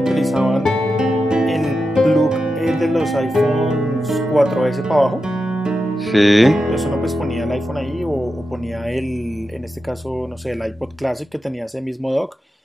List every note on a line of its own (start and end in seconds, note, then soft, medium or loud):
0.00 0.63 C3 soft
0.00 0.24 C4 soft
0.00 0.62 B4 medium
0.06 0.33 G3 soft
0.06 0.33 E4 soft
0.36 0.67 G3 soft
0.65 3.31 A2 soft
0.65 1.93 A4 medium
0.99 1.29 C4 soft
1.31 1.60 C4 soft
1.31 1.61 E4 soft
1.63 2.18 E3 soft
1.95 2.51 C4 soft
1.95 3.31 C5 medium
2.31 2.86 E3 soft
2.66 2.97 C4 soft
2.66 2.98 E4 soft
3.00 3.35 C4 soft
3.34 6.40 B2 soft
3.34 4.03 G#4 soft
3.70 4.07 A3 soft
4.08 4.42 A3 soft
4.08 4.42 D#4 soft
4.45 5.08 F#3 soft
4.84 5.49 A3 soft
5.23 5.91 F#3 soft
5.65 6.02 A3 soft
5.65 6.02 D#4 soft
6.06 6.43 A3 soft
6.42 10.93 E2 soft
6.42 10.93 B2 soft
6.42 10.93 G#3 soft
6.42 10.94 B3 soft
6.42 10.92 E4 soft
6.42 10.94 E4 soft
6.42 10.95 G#4 soft